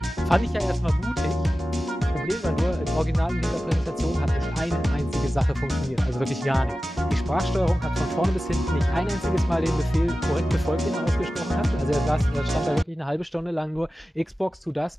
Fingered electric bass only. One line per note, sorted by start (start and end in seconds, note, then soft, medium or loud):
0.18 0.27 D#2 medium
0.46 0.55 D#2 medium
0.60 1.08 A#1 medium
1.17 1.79 D#2 medium
2.02 2.10 D#2 medium
2.44 2.53 D#2 medium
2.72 2.81 D#2 medium
2.87 3.49 A#1 medium
4.00 4.09 C#2 loud
4.14 4.42 D#2 medium
4.42 4.60 A#1 medium
4.71 4.79 D#2 medium
4.99 5.08 D#2 medium
5.13 5.61 A#1 medium
5.70 5.79 D#2 medium
6.54 6.63 D#2 medium
6.97 7.06 D#2 medium
7.26 7.34 D#2 medium
7.40 8.02 A#1 medium
8.53 8.62 C#2 medium
8.67 8.95 D#2 medium
8.95 9.13 A#1 medium
9.24 9.32 D#2 medium
9.52 9.61 D#2 medium
9.66 10.14 A#1 medium
10.23 10.85 D#2 medium
11.07 11.16 D#2 medium
11.50 11.59 D#2 medium
11.78 11.87 D#2 medium
11.92 12.55 A#1 medium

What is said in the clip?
Fand ich ja erstmal mutig. Problem war nur, im Original in dieser Präsentation hat nicht eine einzige Sache funktioniert. Also wirklich gar nichts. Die Sprachsteuerung hat von vorne bis hinten nicht ein einziges Mal den Befehl korrekt befolgt, den er ausgesprochen hat. Also er saß, er stand da wirklich eine halbe Stunde lang nur Xbox, tu das,